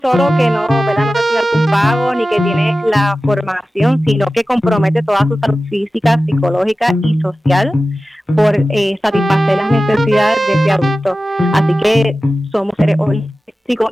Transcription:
0.12 F3 F4
0.28 D#3
0.69 C#3 G4
0.97 C#3 G#4
1.14 A#4
1.54 D#3
1.67 G4
1.82 C#3 F4
2.13 F4
2.38 F3
2.54 D#3
2.95 C#3
3.24 C#3
3.80 D#3
4.07 C#3
4.63 F3
4.77 D#3
5.20 C#3
5.47 C#3
6.04 D#3
6.32 C#3
6.88 F3
7.04 D#3
7.46 C#3
7.74 C#3
8.29 D#3
8.58 C#3
9.12 F3 G4
9.30 D#3
9.69 C#3 G#4
9.97 C#3 A#4
10.12 C5
10.54 D#3
10.69 G#4
10.82 C#3 G4
11.11 G4
11.39 F3
11.54 D#3
11.95 C#3
12.23 C#3
12.79 D#3
13.07 C#3

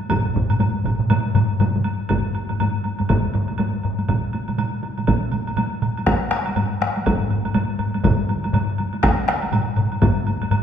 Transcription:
0.00 taiko high
0.09 taiko, taiko low-mid, taiko mid, taiko high, high woodblock
0.25 taiko low-mid, taiko mid, taiko high
0.34 taiko, taiko low-mid, taiko mid, taiko high
0.49 taiko low-mid, taiko mid, taiko high, high woodblock
0.59 taiko low-mid, taiko mid, taiko high, high woodblock
0.74 taiko high
0.84 taiko, taiko low-mid, taiko mid, taiko high, high woodblock
0.99 taiko low-mid, taiko mid, taiko high
1.09 taiko low-mid, taiko mid, taiko high, high woodblock
1.26 taiko high
1.35 taiko low-mid, taiko mid, taiko high, high woodblock
1.51 taiko high
1.60 taiko low-mid, taiko mid, taiko high, high woodblock
1.75 taiko low-mid, taiko mid, taiko high
1.84 taiko high, high woodblock
2.00 taiko high
2.09 taiko, taiko low-mid, taiko high, high woodblock
2.35 high woodblock
2.49 taiko low-mid, taiko high, high woodblock
2.60 taiko low-mid, taiko high, high woodblock
2.84 taiko high, high woodblock
2.99 taiko low-mid, taiko high, high woodblock
3.09 taiko, taiko low-mid, taiko high, high woodblock
3.34 taiko low-mid, taiko high, high woodblock
3.48 taiko high, high woodblock
3.58 taiko low-mid, taiko high, high woodblock
3.83 taiko low-mid, high woodblock
3.99 taiko high, high woodblock
4.08 taiko, taiko mid, taiko high, high woodblock
4.33 taiko high, high woodblock
4.48 taiko mid, taiko high, high woodblock
4.58 taiko mid, taiko high, high woodblock
4.83 taiko high, high woodblock
4.98 taiko mid, taiko high, high woodblock
5.07 taiko, taiko mid, taiko high, high woodblock
5.32 taiko mid, taiko high, high woodblock
5.47 taiko high, high woodblock
5.57 taiko mid, taiko high, high woodblock
5.82 taiko mid, high woodblock
5.97 taiko high, high woodblock
6.07 taiko rim, taiko, taiko high, high woodblock
6.31 taiko rim, high woodblock
6.46 taiko high, high woodblock
6.56 taiko low-mid, taiko high, high woodblock
6.81 taiko rim, taiko high, high woodblock
6.96 taiko high, high woodblock
7.06 taiko, taiko low-mid, taiko high, high woodblock
7.20 taiko low-mid
7.31 taiko low-mid, taiko high, high woodblock
7.45 taiko low-mid, taiko high, high woodblock
7.54 taiko low-mid, taiko high, high woodblock
7.79 taiko low-mid, high woodblock
7.94 taiko high, high woodblock
8.04 taiko, taiko low-mid, taiko mid, taiko high, high woodblock
8.29 taiko high, high woodblock
8.44 taiko high, high woodblock
8.53 taiko low-mid, taiko mid, taiko high, high woodblock
8.78 taiko high, high woodblock
8.93 taiko high, high woodblock
9.03 taiko rim, taiko, taiko high, high woodblock
9.28 taiko rim, taiko high, high woodblock
9.42 taiko high, high woodblock
9.52 taiko low-mid, taiko mid, taiko high, high woodblock
9.76 taiko low-mid, taiko mid, taiko high, high woodblock
9.92 taiko high, high woodblock
10.01 taiko, taiko low-mid, taiko high, high woodblock
10.27 taiko high, high woodblock
10.41 taiko low-mid, taiko high, high woodblock
10.51 taiko low-mid, taiko high, high woodblock

